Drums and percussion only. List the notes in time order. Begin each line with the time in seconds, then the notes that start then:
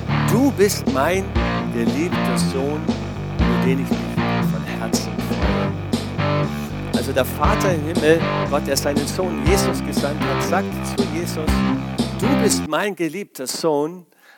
0.36 open hi-hat
0.86 snare, open hi-hat
1.36 kick, open hi-hat
1.86 snare, open hi-hat
2.38 open hi-hat
2.87 snare, open hi-hat
3.39 kick, open hi-hat
3.90 snare, open hi-hat
4.42 open hi-hat
4.92 snare, open hi-hat
5.18 snare
5.31 snare
5.42 kick, open hi-hat
5.92 snare, open hi-hat, tambourine
6.43 open hi-hat
6.93 snare, open hi-hat, tambourine
7.44 kick, open hi-hat
7.95 snare, open hi-hat, tambourine
8.46 open hi-hat
8.95 snare, open hi-hat, tambourine
9.47 kick, open hi-hat
9.96 snare, open hi-hat, tambourine
10.48 open hi-hat
10.98 snare, open hi-hat, tambourine
11.48 kick, open hi-hat
11.98 snare, open hi-hat, tambourine
12.49 open hi-hat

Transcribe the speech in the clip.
du bist mein geliebter Sohn, über den ich mich von Herzen freue. Also der Vater im Himmel, Gott, der seinen Sohn Jesus gesandt hat, sagt zu Jesus, du bist mein geliebter Sohn,